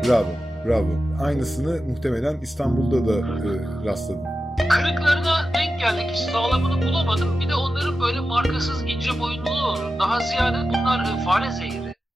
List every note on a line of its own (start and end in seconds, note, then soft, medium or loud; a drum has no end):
0.00 0.64 D#2 medium
0.00 0.64 D#3 medium
0.00 0.70 D#4 soft
0.00 0.70 G4 soft
0.00 0.35 A#4 loud
0.00 0.70 A#4 medium
0.00 0.33 D#5 medium
0.00 snare medium
0.00 closed hi-hat soft
0.68 2.59 D#2 medium
0.68 2.59 D#3 medium
1.34 3.23 D#4 soft
1.34 3.23 G4 soft
1.34 3.24 A#4 soft
2.63 4.54 D#2 medium
2.63 4.54 A#2 medium
3.27 4.54 D#4 soft
3.27 4.54 G4 soft
3.27 4.54 A#4 soft
3.91 4.22 D#5 medium
4.25 4.55 G5 medium
4.58 6.48 F2 soft
4.58 6.48 F3 medium
4.58 5.52 F5 medium
4.58 kick medium
4.58 closed hi-hat soft
4.90 5.54 C4 soft
5.23 5.86 F4 soft
5.23 cross-stick medium
5.23 closed hi-hat soft
5.55 6.18 C4 soft
5.55 5.95 F5 medium
5.88 7.12 F4 soft
5.88 cross-stick medium
5.88 closed hi-hat soft
5.97 6.28 D#5 medium
6.19 6.82 C4 soft
6.28 6.43 D5 medium
6.44 6.51 D5 medium
6.48 8.41 F2 medium
6.48 8.41 C3 medium
6.48 6.81 C5 medium
6.48 kick medium
6.48 closed hi-hat soft
6.82 7.47 C4 soft
6.82 7.75 A#4 medium
7.16 7.79 F4 soft
7.16 cross-stick medium
7.16 closed hi-hat soft
7.48 8.12 C4 soft
7.80 8.43 F4 soft
7.80 cross-stick medium
7.80 closed hi-hat soft
8.13 8.44 C4 soft
8.44 10.35 D#2 medium
8.44 10.35 D#3 medium
8.44 9.05 A#4 medium
8.44 kick medium
8.44 closed hi-hat soft
8.78 9.40 A#3 soft
9.09 10.35 D#4 soft
9.09 cross-stick medium
9.09 closed hi-hat soft
9.42 10.04 A#3 soft
9.46 10.20 D#5 medium
9.73 10.99 G4 soft
9.73 cross-stick medium
9.73 closed hi-hat soft
10.06 10.69 A#3 soft
10.20 10.69 F5 medium
10.38 11.94 D#2 medium
10.38 11.94 A#2 medium
10.38 kick medium
10.38 closed hi-hat soft
10.70 11.35 A#3 soft
10.70 11.94 G5 medium
11.04 11.94 D#4 soft
11.04 cross-stick medium
11.04 closed hi-hat soft
11.37 11.94 A#3 soft
11.69 11.94 G4 soft
11.69 cross-stick medium
11.69 closed hi-hat soft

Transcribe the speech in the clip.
Bravo. Bravo. Aynısını muhtemelen İstanbul'da da e, rastladım. Denk geldik. Hiç sağlamını bulamadım. Bir de onların böyle markasız ince boyunlu olur. Daha ziyade bunlar e, fare zehiri.